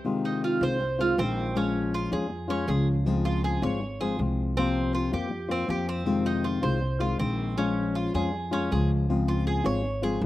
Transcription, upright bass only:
0.61 C2
1.18 A#1
2.12 F2
2.68 C#2
3.62 G#1
4.19 C2
5.13 F2
5.69 F2
6.63 C2
7.19 A#1
8.14 F2
8.71 C#2
9.64 G#1
10.21 C2

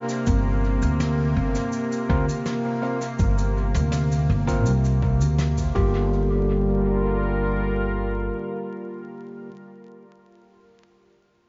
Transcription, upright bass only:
0.27 G1
0.83 D2
1.37 G1
2.10 D2
3.19 G1
3.75 D2
4.29 G1
4.66 C2
5.21 D2
5.76 G1

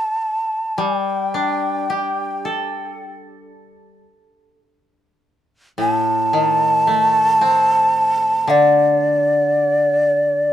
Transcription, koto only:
0.78 G3
1.34 D4
1.90 G4
2.45 A4
5.78 A2
6.33 D#3
6.87 A3
7.41 C4
8.47 D3

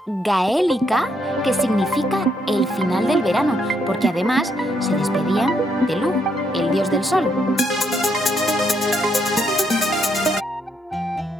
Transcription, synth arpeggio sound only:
0.48 C4
0.59 C5
0.70 C5
0.81 C4
0.92 G5
1.03 C6
1.37 D4
1.48 C5
1.59 D5
1.81 G5
1.92 C6
2.03 C5
2.26 C4
2.37 C5
2.48 C5
2.59 C4
2.70 G#5
2.81 C6
3.15 F4
3.26 C5
3.37 F5
3.59 G#5
3.70 C6
3.81 C5
4.03 B3
4.15 B4
4.26 B4
4.37 B3
4.48 G5
4.59 B5
4.92 D4
5.03 B4
5.15 D5
5.37 G5
5.48 B5
5.59 B4
5.81 C4
5.93 C5
6.04 C5
6.15 C4
6.26 G5
6.37 C6
6.70 D4
6.81 C5
6.92 D4
7.15 G4
7.26 C5
7.37 C4
7.48 C4
7.59 C4
7.70 C5
7.81 C5
7.92 C4
8.03 G#5
8.15 C6
8.48 D#4
8.59 C5
8.70 D#5
8.92 G#5
9.03 C6
9.15 C5
9.37 A#3
9.48 G4
9.59 G4
9.70 A#3
9.81 D#5
9.92 F5
10.26 D#4
10.37 G4

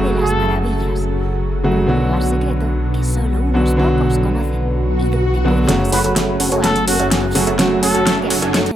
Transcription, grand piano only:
Already playing: C#3 F#3 A3
0.00 F#4
1.63 C#3 F#3 A3 F#4
1.87 D3 F#3 B3 F#4
3.54 D3 F#3 B3 F#4
3.77 D3 F#3 B3 F#4
5.44 D3 F#3 B3 F#4
5.68 C#3 F#3 A3 F#4
7.35 C#3 F#3 A3 F#4
7.58 C#3 F#3 A3 F#4

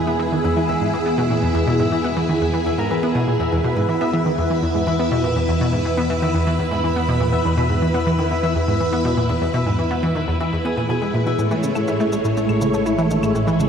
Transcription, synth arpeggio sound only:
0.07 B3
0.19 E3
0.32 D#3
0.44 E2
0.57 E3
0.69 E2
0.81 G#2
0.94 E3
1.06 B3
1.18 B2
1.30 A#2
1.43 E2
1.55 E2
1.67 B2
1.79 G#2
1.92 E3
2.04 B3
2.17 E3
2.29 D#3
2.42 E2
2.54 E3
2.66 E2
2.78 G#2
2.91 E3
3.03 B3
3.15 B2
3.27 A#2
3.40 E2
3.52 E2
3.64 B2
3.76 G#2
3.89 E3
4.01 B3
4.13 E3
4.26 D#3
4.38 E2
4.51 E3
4.63 E2
4.75 G#2
4.87 E3
4.99 B3
5.12 B2
5.24 A#2
5.36 E2
5.48 E2
5.61 B2
5.73 G#2
5.85 E3
5.98 B3
6.10 E3
6.22 D#3
6.34 E2
6.47 E3
6.59 E2
6.71 G#2
6.84 E3
6.96 B3
7.08 B2
7.21 A#2
7.33 E2
7.45 E2
7.57 B2
7.70 G#2
7.82 E3
7.94 B3
8.07 E3
8.19 D#3
8.31 E2
8.43 E3
8.55 E2
8.68 G#2
8.80 E3
8.93 B3
9.05 B2
9.17 A#2
9.29 E2
9.42 E2
9.54 B2
9.66 G#2
9.79 E3
9.91 B3
10.03 E3
10.15 D#3
10.28 E2
10.40 E3
10.53 E2
10.65 B3
10.77 A#2
10.89 B2
11.02 G#3
11.14 A#2
11.26 B2
11.39 A2
11.51 E3
11.63 C#3
11.75 A3
11.88 E4
12.00 A3
12.13 G#3
12.25 A2
12.37 A3
12.49 A2
12.62 C#3
12.74 A3
12.86 E4
12.98 E3
13.11 D#3
13.23 A2
13.35 A2
13.47 E3
13.60 C#3

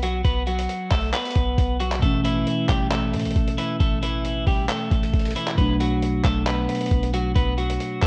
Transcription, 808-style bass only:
Already playing: B1
0.25 B1
0.91 B1
1.36 B1
1.58 B1
2.02 A1
2.69 A1
3.14 A2
3.25 A1
3.36 A1
3.80 A1
4.47 A1
4.91 A1
5.14 A1
5.58 B1
6.25 B1
6.91 B1
7.36 B1
8.02 B1

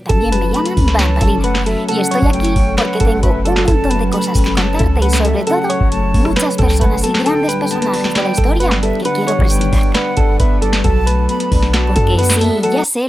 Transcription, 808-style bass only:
0.10 F#1
0.77 C#2
1.21 F#1
2.22 F#1
2.56 F#1
3.00 F#1
3.23 F#1
3.68 F#1
4.35 F#1
4.80 C#2
5.80 F#1
6.14 F#1
6.59 C#2
6.81 F#1
8.38 G1
9.39 G1
9.72 G1
10.17 G1
10.39 G1
10.84 B1
11.51 B1
11.96 F#2

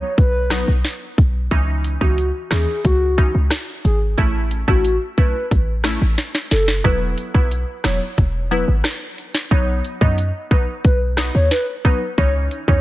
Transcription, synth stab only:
0.51 F#3 B3 D#4
1.51 E3 C#4 D#4
2.01 E3 C#4 D#4
2.51 E3 C#4 D#4
3.18 E3 C#4 D#4
4.18 A3 C#4 E4
4.68 A3 C#4 E4
5.18 A3 C#4 E4
5.84 A3 C#4 E4
6.84 F#3 B3 E4
7.34 F#3 B3 E4
7.84 F#3 B3 E4
8.51 F#3 B3 E4
9.51 F#3 B3 D#4
10.01 F#3 B3 D#4
10.51 F#3 B3 D#4
11.18 F#3 B3 D#4
11.85 F#3 B3 D#4
12.18 E3 C#4 D#4
12.68 E3 C#4 D#4

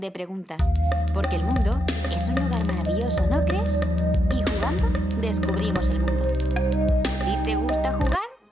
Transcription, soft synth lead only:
0.60 F5
1.24 G5
1.89 F5
2.85 D#5
3.18 D5
3.83 D#5
5.76 C5
6.73 D#5
7.05 G5
7.70 D#5
8.02 C5

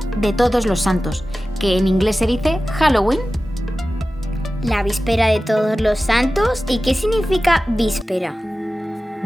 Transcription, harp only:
Already playing: C4 F4 D5
0.23 F4
0.46 D5
0.68 C4
0.90 F4
1.34 C4
1.79 D5
2.00 C4
2.23 G3
2.44 E4
2.68 E5
2.90 G3
3.12 E4
3.79 E4
4.01 E5
4.23 G3
4.45 E4
4.90 G3
5.34 E5
5.57 G3
5.79 C4
6.01 F4
6.24 D5
6.46 C4
6.67 F4
7.34 F4
7.57 D5
7.80 C4

